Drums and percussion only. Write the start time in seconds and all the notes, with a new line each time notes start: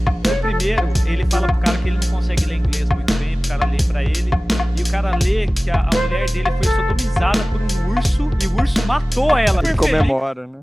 0.07 kick, low woodblock
0.25 snare, closed hi-hat
0.60 closed hi-hat
0.78 low woodblock
0.95 kick, closed hi-hat
1.23 kick
1.31 closed hi-hat
1.49 kick, low woodblock
1.66 snare, closed hi-hat
2.02 closed hi-hat
2.37 kick, closed hi-hat
2.65 kick
2.73 closed hi-hat
2.91 kick, low woodblock
3.08 snare, closed hi-hat
3.44 closed hi-hat
3.62 low woodblock
3.79 kick, closed hi-hat
4.06 kick
4.15 closed hi-hat
4.32 kick, low woodblock
4.50 snare, closed hi-hat
4.60 low woodblock
4.77 closed hi-hat
4.85 closed hi-hat
5.13 low woodblock
5.21 kick, closed hi-hat
5.48 kick
5.56 closed hi-hat
5.74 kick, low woodblock
5.92 snare, closed hi-hat
6.28 closed hi-hat
6.45 low woodblock
6.63 kick, closed hi-hat
6.90 kick
6.99 closed hi-hat
7.16 kick, low woodblock
7.34 snare, closed hi-hat
7.69 closed hi-hat
7.97 low woodblock
8.05 kick, closed hi-hat
8.32 kick
8.41 closed hi-hat
8.58 kick, low woodblock
8.76 snare, closed hi-hat
9.12 closed hi-hat
9.29 low woodblock
9.47 kick, closed hi-hat
9.65 closed hi-hat
9.74 kick
9.83 closed hi-hat
10.00 kick, low woodblock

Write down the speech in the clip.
No primeiro, ele fala pro cara que ele não consegue ler inglês muito bem, pro cara ler pra ele. E o cara lê que a, a mulher dele foi sodomizada por um urso e o urso matou ela. Ele comemora, né?